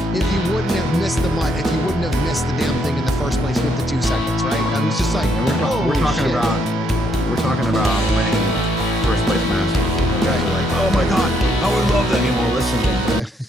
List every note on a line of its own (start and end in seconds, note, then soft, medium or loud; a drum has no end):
0.00 0.13 A1 medium
0.00 0.19 A2 medium
0.00 0.19 E3 medium
0.00 0.22 E3 medium
0.00 0.20 A3 medium
0.00 0.22 B3 soft
0.00 0.20 C#4 medium
0.00 0.22 C#4 medium
0.00 0.21 E4 medium
0.00 0.23 E4 medium
0.21 0.37 E1 medium
0.21 0.44 E2 medium
0.21 0.45 E2 medium
0.21 0.44 B2 medium
0.21 0.46 B2 medium
0.21 0.46 E3 medium
0.21 0.44 E3 medium
0.21 0.45 G#3 medium
0.21 0.44 B3 medium
0.21 0.43 E4 medium
0.21 kick loud
0.21 closed hi-hat medium
0.44 0.61 E1 medium
0.44 0.67 E2 medium
0.44 0.67 B2 medium
0.44 0.67 E3 soft
0.44 0.68 G#3 soft
0.44 0.68 B3 medium
0.44 0.69 E4 medium
0.44 closed hi-hat medium
0.68 0.85 E1 medium
0.68 0.92 E2 medium
0.68 0.91 E2 medium
0.68 0.93 B2 medium
0.68 0.91 B2 medium
0.68 0.93 E3 medium
0.68 0.93 G#3 medium
0.68 0.93 B3 medium
0.68 0.91 E4 medium
0.68 snare loud
0.68 closed hi-hat medium
0.93 1.09 E2 medium
0.93 1.15 E2 medium
0.93 1.15 B2 medium
0.93 1.14 E3 soft
0.93 1.16 G#3 soft
0.93 1.17 B3 medium
0.93 1.17 E4 medium
0.93 closed hi-hat medium
1.15 1.33 E1 medium
1.15 1.38 E2 medium
1.15 1.39 B2 medium
1.15 1.40 E3 medium
1.15 1.41 G#3 medium
1.15 1.40 B3 medium
1.15 1.39 E4 medium
1.15 kick medium
1.15 closed hi-hat medium
1.40 1.57 E1 medium
1.40 1.62 E2 medium
1.40 1.63 B2 medium
1.40 1.64 E3 soft
1.40 1.64 G#3 soft
1.40 1.65 B3 medium
1.40 1.64 E4 medium
1.40 kick medium
1.40 closed hi-hat soft
1.64 1.80 B1 medium
1.64 1.88 E2 medium
1.64 1.86 E2 medium
1.64 1.89 B2 medium
1.64 1.86 B2 medium
1.64 1.89 E3 medium
1.64 1.89 G#3 medium
1.64 1.89 B3 medium
1.64 1.88 E4 medium
1.64 snare medium
1.64 closed hi-hat medium
1.88 2.04 E1 medium
1.88 2.10 E2 medium
1.88 2.10 B2 medium
1.88 2.11 E3 soft
1.88 2.12 G#3 soft
1.88 2.12 B3 soft
1.88 2.13 E4 medium
1.88 closed hi-hat medium
2.11 2.28 E1 medium
2.11 2.36 E2 medium
2.11 2.34 E2 medium
2.11 2.36 B2 medium
2.11 2.34 B2 medium
2.11 2.36 E3 medium
2.11 2.37 G#3 medium
2.11 2.37 B3 medium
2.11 2.35 E4 medium
2.11 kick medium
2.11 closed hi-hat medium
2.36 2.52 E1 medium
2.36 2.58 E2 medium
2.36 2.58 B2 medium
2.36 2.60 E3 soft
2.36 2.61 G#3 medium
2.36 2.61 B3 medium
2.36 2.60 E4 medium
2.36 closed hi-hat medium
2.60 2.76 E1 medium
2.60 2.82 E2 medium
2.60 2.84 E2 medium
2.60 2.82 B2 medium
2.60 2.84 B2 medium
2.60 2.85 E3 medium
2.60 2.85 G#3 medium
2.60 2.84 B3 medium
2.60 2.82 E4 medium
2.60 snare loud
2.60 closed hi-hat medium
2.83 2.99 E2 medium
2.83 3.06 E2 medium
2.83 3.06 B2 medium
2.83 3.05 E3 soft
2.83 3.07 G#3 soft
2.83 3.08 B3 soft
2.83 3.08 E4 medium
2.83 closed hi-hat medium
3.07 3.24 E1 medium
3.07 3.29 E2 medium
3.07 3.30 B2 medium
3.07 3.31 E3 medium
3.07 3.31 G#3 medium
3.07 3.30 B3 medium
3.07 3.29 E4 medium
3.07 kick loud
3.07 closed hi-hat medium
3.30 3.48 E1 medium
3.30 3.53 E2 medium
3.30 3.53 B2 medium
3.30 3.54 E3 soft
3.30 3.54 G#3 medium
3.30 3.55 B3 medium
3.30 3.55 E4 medium
3.30 kick medium
3.30 closed hi-hat medium
3.54 3.71 B1 medium
3.54 3.79 E2 medium
3.54 3.77 E2 medium
3.54 3.79 B2 medium
3.54 3.77 B2 medium
3.54 3.79 E3 medium
3.54 3.79 G#3 medium
3.54 3.78 B3 medium
3.54 3.77 E4 medium
3.54 snare loud
3.54 closed hi-hat medium
3.78 3.96 E1 medium
3.78 4.01 E2 medium
3.78 4.01 B2 medium
3.78 4.01 E3 soft
3.78 4.02 G#3 soft
3.78 4.02 B3 soft
3.78 4.03 E4 medium
3.78 closed hi-hat medium
4.02 4.19 A1 medium
4.02 4.27 A2 medium
4.02 4.25 A2 medium
4.02 4.27 E3 medium
4.02 4.26 E3 medium
4.02 4.26 A3 medium
4.02 5.95 A3 medium
4.02 4.27 B3 medium
4.02 4.27 C#4 medium
4.02 4.25 E4 medium
4.02 4.74 C#5 loud
4.02 kick medium
4.02 closed hi-hat medium
4.26 4.44 A1 medium
4.26 4.49 A2 medium
4.26 4.49 E3 medium
4.26 4.50 B3 soft
4.26 4.51 C#4 soft
4.26 4.51 E4 medium
4.26 closed hi-hat medium
4.50 4.67 A1 medium
4.50 4.75 A2 medium
4.50 4.72 A2 medium
4.50 4.75 E3 medium
4.50 4.73 E3 medium
4.50 4.75 B3 medium
4.50 4.75 C#4 medium
4.50 4.74 E4 medium
4.50 snare loud
4.50 closed hi-hat medium
4.75 4.97 A2 medium
4.75 4.91 A2 medium
4.75 4.97 E3 medium
4.75 4.99 B3 soft
4.75 5.00 C#4 soft
4.75 4.99 E4 soft
4.75 5.00 B4 medium
4.75 closed hi-hat medium
4.98 5.15 A1 medium
4.98 5.20 A2 medium
4.98 5.23 E3 medium
4.98 5.21 E3 medium
4.98 5.24 B3 medium
4.98 5.24 C#4 medium
4.98 5.22 E4 medium
4.98 5.24 A4 medium
4.98 kick loud
4.98 closed hi-hat medium
5.22 5.39 A1 medium
5.22 5.44 A2 medium
5.22 5.44 E3 medium
5.22 5.48 C#4 soft
5.22 5.47 E4 medium
5.22 5.47 A4 medium
5.22 kick medium
5.22 closed hi-hat soft
5.26 5.48 B3 soft
5.46 5.62 E2 medium
5.46 5.68 A2 medium
5.46 5.72 A2 medium
5.46 5.68 E3 medium
5.46 5.72 E3 medium
5.46 5.72 B3 medium
5.46 5.95 A4 medium
5.46 snare loud
5.46 closed hi-hat medium
5.50 5.72 C#4 medium
5.50 5.70 E4 medium
5.70 5.86 A1 medium
5.70 5.92 A2 medium
5.70 5.92 E3 medium
5.70 5.95 C#4 medium
5.70 5.95 E4 medium
5.70 closed hi-hat soft
5.75 5.94 B3 soft
5.94 6.10 A1 medium
5.94 6.16 A2 medium
5.94 6.18 A2 medium
5.94 6.16 E3 medium
5.94 6.19 E3 medium
5.94 7.84 A3 medium
5.94 6.19 B3 medium
5.94 6.19 C#4 medium
5.94 6.17 E4 medium
5.94 kick medium
5.94 closed hi-hat medium
6.18 6.34 A1 medium
6.18 6.40 A2 medium
6.18 6.40 E3 medium
6.18 6.42 B3 soft
6.18 6.43 C#4 soft
6.18 6.42 E4 medium
6.18 closed hi-hat soft
6.41 6.57 A1 medium
6.41 6.66 A2 medium
6.41 6.64 A2 medium
6.41 6.66 E3 medium
6.41 6.64 E3 medium
6.41 6.67 B3 medium
6.41 6.66 C#4 medium
6.41 6.64 E4 medium
6.41 snare loud
6.41 closed hi-hat medium
6.65 6.81 A2 medium
6.65 6.88 A2 medium
6.65 6.88 E3 medium
6.65 6.89 B3 soft
6.65 6.90 C#4 medium
6.65 6.90 E4 soft
6.65 closed hi-hat medium
6.89 7.06 A1 medium
6.89 7.12 A2 medium
6.89 7.13 E3 medium
6.89 7.12 E3 medium
6.89 7.14 B3 medium
6.89 7.13 C#4 medium
6.89 7.11 E4 medium
6.89 kick medium
6.89 closed hi-hat medium
7.12 7.29 A1 medium
7.12 7.36 A2 medium
7.12 7.36 E3 medium
7.12 7.35 B3 soft
7.12 7.36 C#4 medium
7.12 7.36 E4 medium
7.12 kick medium
7.12 closed hi-hat soft
7.36 7.53 E2 medium
7.36 7.61 A2 medium
7.36 7.59 A2 medium
7.36 7.61 E3 medium
7.36 7.59 E3 medium
7.36 7.61 B3 medium
7.36 7.60 C#4 medium
7.36 7.59 E4 medium
7.36 snare loud
7.36 closed hi-hat medium
7.60 7.85 A1 medium
7.60 7.83 A2 medium
7.60 7.83 E3 medium
7.60 7.84 B3 soft
7.60 7.84 C#4 soft
7.60 7.85 E4 medium
7.60 snare soft
7.74 snare medium
7.84 8.19 A1 medium
7.84 8.09 A2 medium
7.84 8.55 A2 medium
7.84 8.09 E3 medium
7.84 8.56 E3 medium
7.84 8.09 A3 medium
7.84 8.54 A3 loud
7.84 9.74 C#4 medium
7.84 8.09 C#4 medium
7.84 8.06 E4 medium
7.84 9.73 A4 medium
7.84 9.73 E5 medium
7.84 kick loud
7.84 crash loud
8.08 8.55 E3 medium
8.08 8.31 C#4 medium
8.08 8.32 E4 medium
8.08 kick medium
8.12 8.30 A3 medium
8.30 8.49 A1 medium
8.30 8.55 E3 medium
8.30 8.56 A3 medium
8.30 8.54 C#4 medium
8.30 8.52 E4 medium
8.30 snare loud
8.30 open hi-hat medium
8.53 8.73 A1 medium
8.53 9.75 E3 medium
8.53 9.26 E3 medium
8.53 9.26 A3 medium
8.53 8.77 A3 medium
8.53 8.77 C#4 medium
8.53 8.78 E4 medium
8.57 9.26 A2 medium
8.77 8.97 A1 medium
8.77 9.03 A2 loud
8.77 9.03 E3 medium
8.77 9.03 A3 loud
8.77 9.03 C#4 medium
8.77 9.01 E4 medium
8.77 open hi-hat medium
9.02 9.21 A1 medium
9.02 9.27 A3 medium
9.02 9.28 C#4 medium
9.02 9.27 E4 medium
9.02 kick medium
9.27 9.44 A1 loud
9.27 9.73 A2 medium
9.27 9.51 E3 medium
9.27 9.74 E3 medium
9.27 9.52 A3 medium
9.27 9.75 A3 medium
9.27 9.50 C#4 medium
9.27 9.48 E4 medium
9.27 snare loud
9.27 open hi-hat medium
9.50 9.68 F#1 loud
9.50 9.76 A3 medium
9.50 9.75 C#4 medium
9.50 9.74 E4 medium
9.74 10.09 E1 medium
9.74 9.98 E2 medium
9.74 10.45 E2 loud
9.74 9.99 B2 medium
9.74 10.45 B2 loud
9.74 9.99 E3 medium
9.74 10.44 E3 loud
9.74 9.99 G#3 loud
9.74 11.39 B3 medium
9.74 9.98 B3 medium
9.74 9.97 E4 medium
9.74 11.39 G#4 medium
9.74 11.39 E5 medium
9.74 kick medium
9.74 open hi-hat medium
9.98 11.17 B2 medium
9.98 10.21 E3 medium
9.98 10.22 G#3 medium
9.98 10.23 B3 medium
9.98 10.22 E4 medium
9.98 kick medium
10.22 10.40 E1 medium
10.22 10.46 E3 medium
10.22 10.46 G#3 medium
10.22 10.44 B3 medium
10.22 10.44 E4 medium
10.22 snare loud
10.22 open hi-hat medium
10.45 10.63 E1 medium
10.45 11.15 E2 medium
10.45 11.17 B2 medium
10.45 11.16 E3 medium
10.45 10.68 E3 medium
10.45 10.68 G#3 soft
10.45 10.69 B3 medium
10.45 10.69 E4 medium
10.68 10.88 E1 medium
10.68 10.93 E2 medium
10.68 10.94 B2 medium
10.68 10.93 E3 medium
10.68 10.91 G#3 medium
10.68 10.90 B3 medium
10.68 10.90 E4 medium
10.68 open hi-hat medium
10.91 11.11 E1 loud
10.91 11.14 E3 medium
10.91 11.15 G#3 medium
10.91 11.16 B3 medium
10.91 11.16 E4 medium
10.91 kick medium
11.15 11.35 E1 loud
11.15 11.40 E2 medium
11.15 11.39 B2 medium
11.15 11.40 E3 medium
11.15 11.41 G#3 medium
11.15 11.40 B3 medium
11.15 11.38 E4 medium
11.15 snare loud
11.15 open hi-hat medium
11.19 11.41 E3 medium
11.39 11.58 B1 loud
11.39 12.11 B2 loud
11.39 11.64 B2 medium
11.39 12.12 F#3 loud
11.39 13.20 B3 medium
11.39 11.62 B3 medium
11.39 11.63 D#4 medium
11.39 11.63 F#4 medium
11.39 13.20 F#4 medium
11.39 13.20 D#5 medium
11.39 kick loud
11.44 12.14 B3 loud
11.62 12.00 B1 medium
11.62 11.88 B2 medium
11.62 11.88 F#3 loud
11.62 11.88 B3 medium
11.62 11.88 D#4 medium
11.62 11.86 F#4 medium
11.62 open hi-hat medium
11.87 12.36 F#3 medium
11.87 12.13 B3 soft
11.87 12.13 D#4 medium
11.87 12.12 F#4 medium
11.87 kick medium
12.12 12.30 B1 medium
12.12 12.82 B2 medium
12.12 12.37 F#3 medium
12.12 12.83 F#3 medium
12.12 12.37 B3 medium
12.12 12.82 B3 medium
12.12 12.37 D#4 medium
12.12 12.35 F#4 medium
12.12 snare loud
12.12 open hi-hat medium
12.36 12.53 B1 medium
12.36 13.20 F#3 medium
12.36 12.59 B3 soft
12.36 12.60 D#4 medium
12.36 12.60 F#4 medium
12.59 12.77 B1 medium
12.59 12.83 B2 medium
12.59 12.84 F#3 medium
12.59 12.84 B3 medium
12.59 12.84 D#4 medium
12.59 12.82 F#4 loud
12.59 open hi-hat medium
12.83 13.01 B1 medium
12.83 13.20 B2 medium
12.83 13.20 F#3 medium
12.83 13.20 B3 loud
12.83 13.07 B3 soft
12.83 13.08 D#4 medium
12.83 13.07 F#4 medium
12.83 kick medium
13.07 13.20 B1 medium
13.07 13.20 F#3 medium
13.07 13.20 B3 medium
13.07 13.20 D#4 medium
13.07 13.20 F#4 medium
13.07 snare loud
13.07 open hi-hat medium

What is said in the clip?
if you wouldn't have missed the mike, if you wouldn't have missed the damn thing in the first place with the two seconds, right? I was just like, and we're, talk- we're talking shit. about we're talking about winning first place master. You know, guys right. are like, "Oh my god, I would love that." You know, listen, yeah, when,